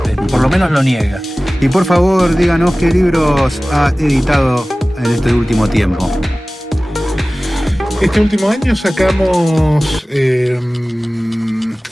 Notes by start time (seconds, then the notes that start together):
Already playing: C#2 D#4 A#4
0.05 kick, closed hi-hat
0.12 F#5
0.18 F#1 G#4
0.29 open hi-hat
0.42 closed hi-hat
0.52 D#2, kick, clap, closed hi-hat
0.76 open hi-hat
0.90 closed hi-hat
1.00 kick, closed hi-hat
1.24 open hi-hat
1.37 F#1, closed hi-hat
1.47 kick, clap, closed hi-hat
1.72 open hi-hat
1.85 closed hi-hat
1.95 kick, closed hi-hat
2.19 D#1, open hi-hat
2.33 closed hi-hat
2.43 kick, clap, closed hi-hat
2.56 D#1
2.67 open hi-hat
2.80 F#1, closed hi-hat
2.91 D#1, kick, closed hi-hat
3.14 A#4, open hi-hat
3.28 closed hi-hat
3.38 D#1, kick, clap, closed hi-hat
3.51 C#2
3.62 open hi-hat
3.75 closed hi-hat
3.86 kick, closed hi-hat
3.99 F#1
4.09 F5, open hi-hat
4.23 closed hi-hat
4.33 D#2, kick, clap, closed hi-hat
4.57 open hi-hat
4.70 G#4, closed hi-hat
4.81 kick, closed hi-hat
5.05 A#4, open hi-hat
5.18 F#1, closed hi-hat
5.28 kick, clap, closed hi-hat
5.53 D#1, open hi-hat
5.66 closed hi-hat
5.76 C#2, kick, closed hi-hat
6.00 D#1, open hi-hat
6.13 closed hi-hat
6.24 kick, clap, closed hi-hat
6.48 open hi-hat
6.61 closed hi-hat
6.72 G#1 B3, kick, closed hi-hat, cabasa
6.95 A#4, open hi-hat, cabasa
7.09 closed hi-hat, cabasa
7.19 G#1, kick, clap, closed hi-hat, cabasa
7.30 F#1 G#5
7.43 open hi-hat, cabasa
7.56 closed hi-hat, cabasa
7.67 kick, closed hi-hat, cabasa
7.80 B1 G#4
7.91 open hi-hat, cabasa
8.04 cross-stick, closed hi-hat, cabasa
8.14 G#1, kick, clap, closed hi-hat, cabasa
8.38 open hi-hat, cabasa
8.51 cross-stick, closed hi-hat, cabasa
8.62 kick, closed hi-hat, cabasa
8.86 open hi-hat, cabasa
8.99 B1, closed hi-hat, cabasa
9.09 kick, clap, closed hi-hat, cabasa
9.34 open hi-hat, cabasa
9.47 closed hi-hat, cabasa
9.57 kick, closed hi-hat, cabasa
9.81 G#1, open hi-hat, cabasa
9.94 cross-stick, closed hi-hat, cabasa